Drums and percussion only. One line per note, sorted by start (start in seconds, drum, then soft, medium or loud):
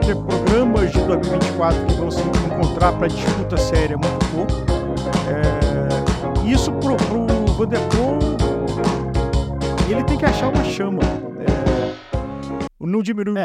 0.02 kick loud
0.02 closed hi-hat medium
0.02 tambourine medium
0.30 snare soft
0.30 closed hi-hat medium
0.30 tambourine medium
0.47 kick loud
0.47 snare loud
0.47 clap medium
0.47 closed hi-hat medium
0.47 tambourine medium
0.76 kick medium
0.76 closed hi-hat medium
0.76 tambourine medium
0.95 kick loud
0.95 closed hi-hat medium
0.95 tambourine medium
1.23 closed hi-hat medium
1.23 tambourine medium
1.41 snare medium
1.41 clap medium
1.41 closed hi-hat medium
1.41 tambourine medium
1.70 kick medium
1.70 snare soft
1.70 closed hi-hat medium
1.70 tambourine medium
1.89 kick loud
1.89 closed hi-hat medium
1.89 tambourine medium
2.17 snare soft
2.17 closed hi-hat medium
2.17 tambourine medium
2.34 kick loud
2.34 snare loud
2.34 clap medium
2.34 closed hi-hat medium
2.34 tambourine medium
2.63 kick medium
2.63 closed hi-hat medium
2.63 tambourine medium
2.80 kick loud
2.80 closed hi-hat medium
2.80 tambourine medium
3.09 closed hi-hat medium
3.09 tambourine medium
3.27 snare medium
3.27 clap medium
3.27 closed hi-hat medium
3.27 tambourine medium
3.57 kick medium
3.57 closed hi-hat medium
3.57 tambourine medium
3.75 kick loud
3.75 closed hi-hat medium
3.75 tambourine medium
4.03 clap medium
4.03 closed hi-hat medium
4.03 tambourine medium
4.21 kick loud
4.21 snare loud
4.21 clap medium
4.21 closed hi-hat medium
4.21 tambourine medium
4.49 kick medium
4.49 closed hi-hat medium
4.49 tambourine medium
4.68 kick loud
4.68 closed hi-hat medium
4.68 tambourine medium
4.97 closed hi-hat medium
4.97 tambourine medium
5.13 snare medium
5.13 clap medium
5.13 closed hi-hat medium
5.13 tambourine medium
5.43 kick medium
5.43 closed hi-hat medium
5.43 tambourine medium
5.62 kick loud
5.62 closed hi-hat medium
5.62 tambourine medium
5.90 closed hi-hat medium
5.90 tambourine medium
6.08 kick loud
6.08 snare loud
6.08 clap medium
6.08 closed hi-hat medium
6.08 tambourine medium
6.35 kick medium
6.35 closed hi-hat medium
6.35 tambourine medium
6.54 kick loud
6.54 closed hi-hat medium
6.54 tambourine medium
6.81 closed hi-hat medium
6.81 tambourine medium
6.99 snare medium
6.99 clap medium
6.99 closed hi-hat medium
6.99 tambourine medium
7.28 kick medium
7.28 snare soft
7.28 closed hi-hat medium
7.28 tambourine medium
7.47 kick loud
7.47 closed hi-hat medium
7.47 tambourine medium
7.75 snare soft
7.75 closed hi-hat medium
7.75 tambourine medium
7.92 kick loud
7.92 snare loud
7.92 clap medium
7.92 closed hi-hat medium
7.92 tambourine medium
8.21 kick medium
8.21 closed hi-hat medium
8.21 tambourine medium
8.39 kick loud
8.39 closed hi-hat medium
8.39 tambourine medium
8.67 closed hi-hat medium
8.67 tambourine medium
8.85 snare loud
8.85 clap medium
8.85 closed hi-hat medium
8.85 tambourine medium
9.14 kick medium
9.14 closed hi-hat medium
9.14 tambourine medium
9.33 kick loud
9.33 closed hi-hat medium
9.33 tambourine medium
9.61 snare soft
9.61 closed hi-hat medium
9.61 tambourine medium
9.79 kick loud
9.79 snare loud
9.79 clap medium
9.79 closed hi-hat medium
9.79 tambourine loud
10.08 kick medium
10.08 closed hi-hat medium
10.08 tambourine medium
10.27 kick loud
10.27 snare loud
10.27 crash medium
10.55 kick loud
10.55 snare loud
11.02 kick loud
11.02 snare loud
11.48 kick loud
11.48 snare loud
11.66 kick loud
11.66 snare loud
11.66 crash medium
12.13 kick medium
12.13 closed hi-hat medium
12.43 closed hi-hat medium
12.61 cross-stick medium
12.61 closed hi-hat medium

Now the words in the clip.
ter programas de 2024 que vão se encontrar para disputa séria muito pouco. É... Isso pro, pro Vanderpool, ele tem que achar uma chama. É... Não diminui é.